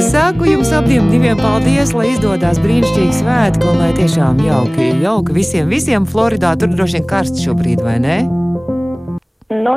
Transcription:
0.08 fingered electric bass C2, steel-string acoustic guitar E3
0.21 steel-string acoustic guitar E3
0.35 fingered electric bass A#1
0.47 steel-string acoustic guitar G4
0.60 fingered electric bass C2, steel-string acoustic guitar A#3
0.86 steel-string acoustic guitar E3
0.99 fingered electric bass A1, steel-string acoustic guitar E3
1.25 steel-string acoustic guitar C5
1.38 fingered electric bass A1, steel-string acoustic guitar C4
1.65 steel-string acoustic guitar E3
1.78 fingered electric bass A1, steel-string acoustic guitar E3
2.04 steel-string acoustic guitar C5
2.16 fingered electric bass A1, steel-string acoustic guitar C4
2.43 fingered electric bass G1, steel-string acoustic guitar E3
2.56 steel-string acoustic guitar E3
2.70 fingered electric bass A1
2.83 steel-string acoustic guitar C5
2.95 steel-string acoustic guitar C4
3.09 fingered electric bass A1
3.22 steel-string acoustic guitar E3
3.35 steel-string acoustic guitar E3
3.48 fingered electric bass A1
3.61 steel-string acoustic guitar C5
3.74 steel-string acoustic guitar C4
3.87 fingered electric bass A1
4.00 steel-string acoustic guitar E3
4.12 steel-string acoustic guitar E3
4.26 fingered electric bass A1
4.39 steel-string acoustic guitar A3
4.52 fingered electric bass A2, steel-string acoustic guitar C5
4.65 steel-string acoustic guitar E3
4.78 steel-string acoustic guitar E4
4.91 steel-string acoustic guitar E3
5.17 fingered electric bass F1, steel-string acoustic guitar F3
5.43 steel-string acoustic guitar C5
5.56 steel-string acoustic guitar C4
5.82 steel-string acoustic guitar F3
5.94 steel-string acoustic guitar F3
6.21 steel-string acoustic guitar C5
6.34 steel-string acoustic guitar C4
6.60 steel-string acoustic guitar F3
6.73 steel-string acoustic guitar F3
6.99 steel-string acoustic guitar C5
7.12 steel-string acoustic guitar C4
7.38 steel-string acoustic guitar F3
7.51 steel-string acoustic guitar F3
7.78 steel-string acoustic guitar C5
7.91 steel-string acoustic guitar C4
8.17 steel-string acoustic guitar F3
8.30 steel-string acoustic guitar F3
8.55 steel-string acoustic guitar C5
8.68 steel-string acoustic guitar C4
8.94 steel-string acoustic guitar F3
9.08 steel-string acoustic guitar F3

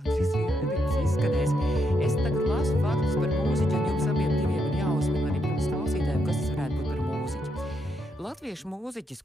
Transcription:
0.06 synth arpeggio sound D2, analog synth pad D3 A3 F#4, clean electric guitar D4, analog synth lead A4
0.20 synth arpeggio sound F#2
0.34 synth arpeggio sound A2, clean electric guitar F#4
0.48 synth arpeggio sound D2, clean electric guitar C#4, analog synth lead B4
0.62 synth arpeggio sound D3, analog synth lead C#5
0.76 synth arpeggio sound D2, clean electric guitar D4
0.91 synth arpeggio sound D2, clean electric guitar C#4
1.04 synth arpeggio sound F#2, analog synth lead B4
1.19 synth arpeggio sound A2, clean electric guitar D4, analog synth lead B4
1.33 synth arpeggio sound D2, clean electric guitar D4
1.47 synth arpeggio sound D3
1.61 synth arpeggio sound D2, clean electric guitar D4
1.75 synth arpeggio sound D2, clean electric guitar D4, analog synth lead A4
1.89 synth arpeggio sound F#2
2.04 synth arpeggio sound A2, clean electric guitar F#4
2.18 synth arpeggio sound D2, clean electric guitar C#4
2.32 synth arpeggio sound D3, analog synth lead A4
2.46 synth arpeggio sound D2, clean electric guitar D4
2.60 synth arpeggio sound D2, clean electric guitar C#4
2.74 synth arpeggio sound F#2, analog synth lead B4
2.88 synth arpeggio sound A2, clean electric guitar D4
3.02 synth arpeggio sound D2, clean electric guitar D4
3.17 synth arpeggio sound D3, analog synth lead C#5
3.31 synth arpeggio sound D2, clean electric guitar D4
3.45 synth arpeggio sound D2, clean electric guitar D4, analog synth lead A4
3.59 synth arpeggio sound F#2
3.73 synth arpeggio sound A2, clean electric guitar F#4
3.87 synth arpeggio sound D2, clean electric guitar C#4
4.02 synth arpeggio sound D3
4.16 synth arpeggio sound D2, clean electric guitar D4
4.30 synth arpeggio sound D2, clean electric guitar C#4
4.45 synth arpeggio sound F#2
4.58 synth arpeggio sound A2, clean electric guitar D4
4.73 synth arpeggio sound D2, clean electric guitar D4
4.87 synth arpeggio sound D3
5.01 synth arpeggio sound D2, clean electric guitar D4
5.15 synth arpeggio sound D2, clean electric guitar D4
5.30 synth arpeggio sound F#2
5.44 synth arpeggio sound A2, clean electric guitar F#4
5.58 synth arpeggio sound D2, clean electric guitar C#4
5.72 synth arpeggio sound D3
5.86 synth arpeggio sound D2, clean electric guitar D4
6.00 synth arpeggio sound D2, clean electric guitar C#4
6.15 synth arpeggio sound F#2
6.28 synth arpeggio sound A2, clean electric guitar D4
6.43 synth arpeggio sound D2, clean electric guitar D4
6.57 synth arpeggio sound D3
6.71 synth arpeggio sound D2, clean electric guitar D4
6.85 synth arpeggio sound D2, clean electric guitar D4, analog synth lead A4
6.99 synth arpeggio sound F#2
7.13 synth arpeggio sound A2, clean electric guitar F#4
7.27 synth arpeggio sound D2, clean electric guitar C#4, analog synth lead B4
7.42 synth arpeggio sound D3
7.56 synth arpeggio sound D2, clean electric guitar D4, analog synth lead C#5
7.70 synth arpeggio sound D2, clean electric guitar C#4
7.84 synth arpeggio sound F#2
7.98 synth arpeggio sound A2, clean electric guitar D4, analog synth lead D5
8.12 synth arpeggio sound D2, clean electric guitar D4
8.26 synth arpeggio sound G#2, clean electric guitar D5
8.41 synth arpeggio sound D2, clean electric guitar D5
8.54 synth arpeggio sound C#3, clean electric guitar D5
8.69 synth arpeggio sound G#2
8.83 synth arpeggio sound A2, clean electric guitar D4
8.97 synth arpeggio sound C#3, clean electric guitar D4

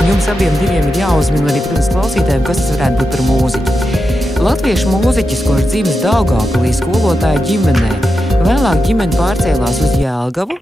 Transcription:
Already playing: ambient pad C3 G#3 A#3 F4 G4, downlifter
0.00 log drum bass G1, marimba G4 A#4 C5 F5, cross-stick, shaker
0.12 kick, shaker
0.28 cross-stick, shaker
0.39 log drum bass G#1, marimba G4 A#4 C5 F5, open hi-hat, high conga, low conga, shaker
0.55 shaker
0.67 log drum bass A#1, marimba G4 A#4 C5 F5, kick, low conga, shaker
0.82 high conga, shaker
0.94 open hi-hat, shaker
1.09 log drum bass G#1, marimba G4 A#4 C5 F5, shaker
1.21 kick, shaker
1.36 high conga, shaker
1.48 marimba G4 A#4 C5 F5, open hi-hat, shaker
1.63 shaker
1.76 log drum bass G#1, marimba G4 A#4 C5 F5, kick, low conga, shaker
1.91 kick, high conga, shaker
2.03 open hi-hat, high conga, shaker
2.18 log drum bass A#1, marimba G4 A#4 C5 F5, cross-stick, shaker
2.30 kick, shaker
2.45 cross-stick, shaker
2.57 log drum bass G#1, marimba G4 A#4 C5 F5, open hi-hat, high conga, low conga, shaker
2.73 shaker
2.85 log drum bass A#1, marimba G4 A#4 C5 F5, kick, low conga, shaker
3.00 cross-stick, high conga, shaker
3.12 open hi-hat, shaker
3.27 log drum bass G#1, marimba G4 A#4 C5 F5, shaker
3.39 kick, shaker
3.54 cross-stick, high conga, shaker
3.66 log drum bass A#1, marimba G4 A#4 C5 F5, cross-stick, open hi-hat, shaker
3.81 cross-stick, shaker
3.93 log drum bass A#1, ambient pad C4 C#4 D#4, marimba G#4 C5 C#5 D#5, kick, low conga, shaker
4.09 kick, high conga, shaker
4.21 open hi-hat, high conga, shaker
4.36 log drum bass G#1, marimba G#4 C5 C#5 D#5, cross-stick, shaker
4.49 kick, shaker
4.64 cross-stick, shaker
4.75 log drum bass A#1, marimba G#4 C5 C#5 D#5, open hi-hat, high conga, low conga, shaker
4.91 shaker
5.03 log drum bass C2, marimba G#4 C5 C#5 D#5, kick, low conga, shaker
5.18 high conga, shaker
5.31 open hi-hat, shaker
5.45 log drum bass A#1, marimba G#4 C5 C#5 D#5, shaker
5.58 kick, shaker
5.72 high conga, shaker
5.85 marimba G#4 C5 C#5 D#5, open hi-hat, shaker
6.00 shaker
6.12 log drum bass D#2, ambient pad G3 C4 F4, marimba G4 C5 C#5 F5, kick, low conga, shaker
6.27 kick, high conga, shaker
6.39 open hi-hat, high conga, shaker
6.54 log drum bass F2, marimba G4 C5 C#5 F5, cross-stick, shaker
6.67 kick, shaker
6.82 cross-stick, shaker
6.94 log drum bass D#2, marimba G4 C5 C#5 F5, open hi-hat, high conga, low conga, shaker
7.09 shaker
7.21 log drum bass F2, marimba G4 C5 C#5 F5, kick, low conga, shaker
7.36 cross-stick, high conga, shaker
7.49 open hi-hat, shaker
7.63 log drum bass D#2, marimba G4 C5 C#5 F5, shaker
7.76 kick, clap, shaker
7.90 cross-stick, high conga, shaker
8.03 log drum bass F2, marimba G4 C5 C#5 F5, cross-stick, open hi-hat, shaker
8.18 cross-stick, shaker
8.30 log drum bass G#1, ambient pad C3 G#3 A#3 F4 G4, marimba G4 A#4 C5 F5, kick, low conga, shaker
8.45 kick, high conga, shaker
8.57 open hi-hat, high conga, shaker
8.72 log drum bass G1, marimba G4 A#4 C5 F5, cross-stick, shaker
8.85 kick, shaker
9.00 cross-stick, shaker
9.12 log drum bass G#1, marimba G4 A#4 C5 F5, open hi-hat, high conga, low conga, shaker
9.27 shaker
9.39 log drum bass A#1, marimba G4 A#4 C5 F5, kick, low conga, shaker
9.54 high conga, shaker
9.67 open hi-hat, shaker
9.81 log drum bass G#1, marimba G4 A#4 C5 F5, shaker
9.94 kick, shaker

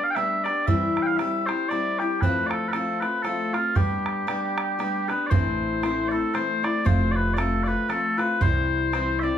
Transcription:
Already playing: steel-string acoustic guitar B3 D4 G4
0.04 bagpipes F5
0.11 bagpipes G5
0.15 steel-string acoustic guitar G3 B3 D4 G4, bagpipes E5, bodhran
0.44 steel-string acoustic guitar B3 D4 G4, bagpipes D5, bodhran
0.66 steel-string acoustic guitar G2 E3 G3 C4 E4 G4, bagpipes E5, bodhran
0.97 bodhran
1.02 bagpipes G5
1.06 bagpipes F5
1.17 steel-string acoustic guitar G3 C4 E4 G4, bagpipes E5, bodhran
1.46 steel-string acoustic guitar C4 E4 G4, bagpipes C5, bodhran
1.50 steel-string acoustic guitar G3
1.69 steel-string acoustic guitar G3 C4 E4, bagpipes D5, bodhran
1.73 steel-string acoustic guitar G4
1.99 steel-string acoustic guitar G3 C4 E4 G4, bagpipes G4, bodhran
2.21 steel-string acoustic guitar F3 A3 C4 F4, bagpipes B4, bodhran
2.46 bagpipes A4 D5
2.51 bodhran
2.68 bagpipes A4 B4
2.73 steel-string acoustic guitar F3 A3 C4 F4, bodhran
3.01 steel-string acoustic guitar A3 F4, bagpipes B4, bodhran
3.05 steel-string acoustic guitar C4
3.23 steel-string acoustic guitar F3 A3 C4, bagpipes A4, bodhran
3.27 steel-string acoustic guitar F4
3.53 steel-string acoustic guitar A3 C4 F4, bagpipes F4, bodhran
3.75 steel-string acoustic guitar G3 B3 D4 G4, bagpipes G4, bodhran
4.06 bodhran
4.27 steel-string acoustic guitar G3 B3 D4 G4, bodhran
4.58 bodhran
4.79 steel-string acoustic guitar G3 B3 D4 G4, bodhran
5.08 steel-string acoustic guitar B3 D4 G4, bagpipes B4, bodhran
5.26 bagpipes C5 D5
5.31 upright bass A1, steel-string acoustic guitar A2 E3 A3 C4 E4, bodhran
5.83 steel-string acoustic guitar E3 A3 C4 E4, bodhran
6.08 steel-string acoustic guitar E4, bagpipes A4 D5
6.13 steel-string acoustic guitar A3 C4
6.34 steel-string acoustic guitar E3 A3 C4 E4, bagpipes C5, bodhran
6.63 steel-string acoustic guitar A3 C4 E4, bagpipes D5, bodhran
6.85 upright bass F1, steel-string acoustic guitar F3 A3 C4 F4, bagpipes C5, bodhran
7.11 bagpipes D5
7.16 bagpipes B4
7.34 steel-string acoustic guitar F3 A3, bagpipes D5
7.38 steel-string acoustic guitar C4 F4, bagpipes A4, bodhran
7.63 steel-string acoustic guitar F4, bagpipes D5
7.67 steel-string acoustic guitar A3 C4, bagpipes B4
7.89 steel-string acoustic guitar F3 A3 C4 F4, bagpipes A4, bodhran
8.18 steel-string acoustic guitar A3 C4 F4, bagpipes B4, bodhran
8.41 upright bass C2, steel-string acoustic guitar C3 E3 G3 C4 E4, bagpipes C5, bodhran
8.92 steel-string acoustic guitar E3 G3 C4 E4, bodhran
9.19 steel-string acoustic guitar C4 E4, bagpipes D5 E5
9.24 steel-string acoustic guitar G3

